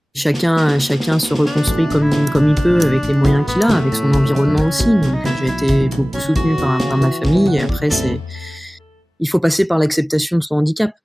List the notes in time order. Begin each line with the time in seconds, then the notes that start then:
0.34 snare
0.57 snare
0.68 snare
0.79 snare
0.90 snare
1.00 snare
1.11 snare
1.23 snare
1.34 snare
1.46 D4, snare
1.56 snare
1.66 A1 B2 E3 A3 D4, kick, closed hi-hat, high conga, low conga
1.90 A1, snare, closed hi-hat, low conga
2.02 E4
2.12 A2 B2 E3 A3 D4, snare, closed hi-hat, low conga
2.24 high conga
2.35 A1 D4, closed hi-hat
2.57 B2 E3 A3 D4, muted fretless electric bass stroke, kick, closed hi-hat, low conga
2.69 A1
2.80 closed hi-hat, high conga
2.91 low conga
3.03 A1, closed hi-hat
3.13 low conga
3.22 A2 B2 E3 A3 B3, kick, closed hi-hat, high conga, low conga
3.36 muted fretless electric bass stroke
3.46 A1 B3, closed hi-hat, low conga
3.68 F#2 B2 E3 A3 B3, snare, closed hi-hat, low conga
3.72 A3
3.79 muted fretless electric bass stroke, high conga
3.92 A2, closed hi-hat
4.12 B2 E3 A3 D4, kick, closed hi-hat, low conga
4.25 A2
4.35 closed hi-hat, high conga
4.46 F#2, low conga
4.57 A1 C#4, kick, closed hi-hat
4.68 low conga
4.79 B1 B2 E3 A3 C#4, kick, closed hi-hat, high conga, low conga
5.02 B1, snare, closed hi-hat, low conga
5.14 D#4
5.24 B2 E3 A3 D#4 E4, snare, closed hi-hat, low conga
5.35 high conga
5.47 B1 E4, snare, closed hi-hat
5.68 B2 E3 A3 E4, muted fretless electric bass stroke, kick, closed hi-hat, low conga
5.81 B1
5.91 closed hi-hat, high conga
6.03 low conga
6.13 B1 C#4, closed hi-hat
6.24 muted fretless electric bass stroke, low conga
6.35 E2 B2 E3 A3 C#4 F#4, kick, closed hi-hat, high conga
6.47 muted fretless electric bass stroke
6.58 E2, closed hi-hat
6.79 B2 C#3 E3 A3 C#4, snare, closed hi-hat, low conga
6.91 muted fretless electric bass stroke, high conga
7.01 E3, closed hi-hat
7.12 low conga
7.24 B2 E3 A3 C#4, kick, snare, low conga
7.35 E3
7.46 F#5, mid tom, high conga
7.57 C#3, snare
7.69 E2 D5, kick
7.80 muted fretless electric bass stroke, low conga
7.90 A1 D3 G3 C4 E4 A4, snare, floor tom, crash, high conga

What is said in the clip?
chacun chacun se reconstruit comme comme il peut avec les moyens qu'il a avec son environnement aussi. Donc j'ai été beaucoup soutenue par par ma famille. Et après c'est il faut passer par l'acceptation de son handicap.